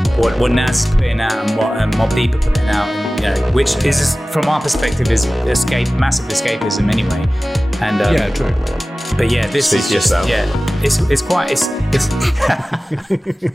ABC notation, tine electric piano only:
X:1
M:4/4
L:1/16
Q:"Swing 16ths" 1/4=96
K:G#m
V:1 name="Tine electric piano"
[B,DFA] z2 [B,DFA] z6 [B,DFc] z2 [B,DFA] z2 | [B,DFB] z2 [B,DFG] z8 z2 [B,DFG] z | [A,CDF] z2 [A,CDF] z6 [A,CDA] z2 [A,CDF] z2 | [A,CEA] z2 [A,CEF] z8 z2 [A,CEG] z |
[B,DFA] z2 [B,DFA] z6 [B,DFc] z2 [B,DFA] z2 |]